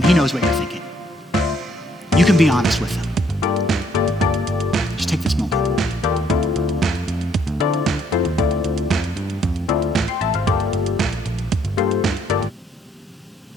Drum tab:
CC |x---------x-----|x---------------|----------------|----------------|
HH |----------------|xxxxxxxxxxxxxxxx|xxxxxxxxxxxxxxxx|xxxxxxxxxxxxxxxx|
SD |o--o------o-----|----o-------o---|----o-------o---|----o-------o---|
BD |o--o------o-----|o---o---o---o---|o---o---o---o---|o---o---o---o---|

CC |----------------|----------------|
HH |xxxxxxxxxxxxxxxx|xxxxxxxxxxxxxxxx|
SD |----o-------o---|----o-------o---|
BD |o---o---o---o---|o---o---o---o---|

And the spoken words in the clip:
He knows what you're thinking. You can be honest with Him. Just take this moment.